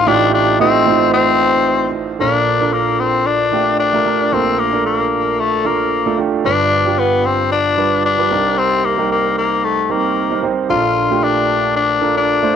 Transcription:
Already playing: A3 D#4 F4 D5
0.06 A1 A2 A3 D4 D#4 F4 G4
0.34 D4
0.60 A3 C4 D#4 F4 D#5
0.86 A3 D#4 F4 C5
1.14 C4
2.19 A#1 A#2 D4 F4 A4 A#4
2.61 D4 F4 A4 A#4
2.73 A#3
3.00 C4
3.26 D4
3.52 A3 D4 F4 G4
3.79 D4
3.93 A3 D4 F4 A#4
4.05 A3 D4 F4 A#4
4.32 A#1 A#2 C4 D4 F4 A4 A#4
4.59 A#3
4.73 D4 F4 A4 A#4
4.86 A#3
5.39 A3
5.64 A#3 D4 F4 A4 A#4
6.06 A3 D4 F4 A4
6.17 A3 D4 F4 G4
6.44 G1 G2 G3 D4 F4 B4
6.86 G3 D4 F4 G4
6.99 B3
7.25 C4
7.52 D4
7.77 G3 D4 F4 B4
8.05 D4
8.18 G3 D4 F4 B4
8.30 C2 C3 G3 C4 D#4 A#4
8.58 C4
8.85 A#3
8.98 G3 C4 D#4 A#4
9.11 A#3
9.38 A#3
9.64 A3
9.89 G3 A#3 C4 D#4 A#4
10.30 G3 C4 D#4 A#4
10.42 G3 C4 D#4 C5
10.69 A#1 A#2 D4 F4 A4 A#4
11.10 A3 D4 F4 G4
11.23 D4
11.76 D4
12.01 D4 F4 A4 A#4
12.17 D4
12.43 A3 D4 F4 C5

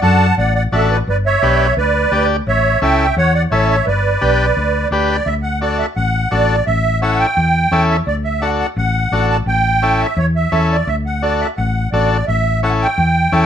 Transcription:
0.02 F#2 D4 F#4 A4 F#5 A5
0.38 A1 D5 F#5
0.55 D5 F#5
0.72 A1 D4 F#4 A4 E5
0.90 B4 D5
1.07 G1 B4 D5
1.26 C#5 E5
1.42 B1 D4 G4 B4
1.77 D2 B4 D5
2.12 D2 D4 G4 D5
2.47 A1 C#5 E5
2.82 C#2 C#4 E4 A4 E5 G5
3.17 E2 C#5 F#5
3.34 D5 F#5
3.50 A1 C#4 E4 A4 C#5 E5
3.69 C#5 E5
3.87 G1 B4 D5
4.21 B1 D4 G4 B4
4.57 D2
4.91 D2 D4 G4 B4
5.10 D5
5.26 D2 E5
5.43 F#5
5.61 D4 F#4 A4 D5
5.78 E5
5.96 A1 F#5
6.31 A1 D4 F#4 A4 D5
6.66 A1 E5
7.02 C#4 E4 A4 F#5
7.18 G5
7.37 E2
7.71 E2 C#4 E4 A4
7.90 E5
8.07 D2 D5
8.24 E5
8.41 D4 F#4 A4 F#5
8.60 F#5
8.76 A1 F#5
9.12 A1 D4 F#4 A4
9.30 A5
9.46 A1 G5
9.82 C#4 E4 A4
10.01 E5
10.17 E2 C#5
10.36 E5
10.52 E2 C#4 E4 A4
10.71 D5
10.87 D2 E5
11.06 F#5
11.22 D4 F#4 A4 D5
11.41 E5
11.57 A1 F#5
11.92 A1 D4 F#4 A4 D5
12.28 A1 E5
12.63 C#4 E4 A4 F#5
12.81 G5
12.98 E2
13.32 E2 C#4 E4 A4

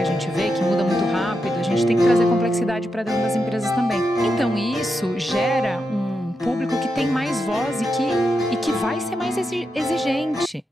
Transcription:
Already playing: E4 A#4
0.07 D3
0.34 E3 C4 A4
0.61 F3
0.88 E3 A#3 G4
1.16 D3
1.43 C3
1.70 A#2
1.97 F3 A3 F4
3.07 C3 A4 F5
3.63 G4 E5
3.91 F4 D5
4.16 A#2 E4 C5
4.73 D3 D4 A#4
5.28 C3 C4 G4
6.40 E3
6.69 C4 A4
6.96 D3 D4 A#4
7.26 E4 C5
7.52 C3 D4 A#4
7.83 C4 A4
8.08 A#2 A#3 G4
8.39 A3 F4
8.65 A2 A3 E4
9.20 B2
9.77 C3 A4 E5
10.34 E3 F4 D5

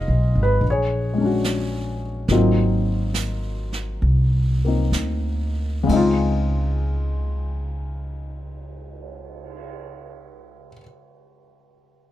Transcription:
Already playing: G#3 B3 D#4 F4 G#4 D#5 F5
0.08 B1
0.35 G#1
0.43 B4
0.61 A#1, brush sweep
0.70 G#4 C#5
1.14 G#3
1.18 C#4 D4
1.25 F#4
1.44 snare, hi-hat pedal
2.28 G#1 F#3 A#3 C4 D#4 F4, brush sweep, snare
3.14 snare, hi-hat pedal
3.73 snare
4.02 C2, brush sweep
4.65 A#3 C4 D#4
4.92 D2, snare, hi-hat pedal
5.83 C#3 G#3
5.89 C#2 C4 D#4, kick, ride
5.96 F4
6.56 cymbal swell

